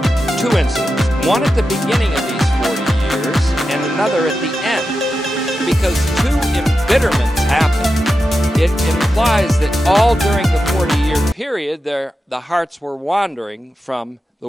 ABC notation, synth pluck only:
X:1
M:4/4
L:1/8
Q:1/4=127
K:Ddor
V:1 name="Synth pluck"
e f g e c z3 | e f g e c z3 | z8 | z2 f g f2 a g |
f e d4- d d- | d2 f g f2 a2 |]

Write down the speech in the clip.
two incidents one at the beginning of these 40 years and another at the end. And because two embitterments happened, it implies that all during the 40 year period, the hearts were wandering from the